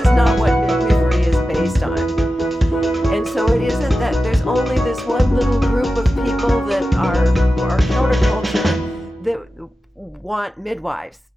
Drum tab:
HH |x-xxx-xxx-xxx-xx|x-xxx-xxx-xxx-xx|x-xxx-xxx-xxx-xx|x-xxx-xxx-xxx-xx|
SD |--r---r---r-----|----r------r--r-|----r------r--r-|----r------r--r-|
FT |----------------|----------------|----------------|----------------|
BD |o---o---o---o---|o---o---o---o---|o---o---o---o---|o---o---o---o---|

HH |x-xxx-xx--------|----------------|
SD |-r--r---oo-oo-oo|o---------------|
FT |----------------|o---------------|
BD |o---o---o---o---|----------------|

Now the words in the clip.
is not what midwifery is based on. And so it isn't that there's only this one little group of people that are are counterculture that want midwives.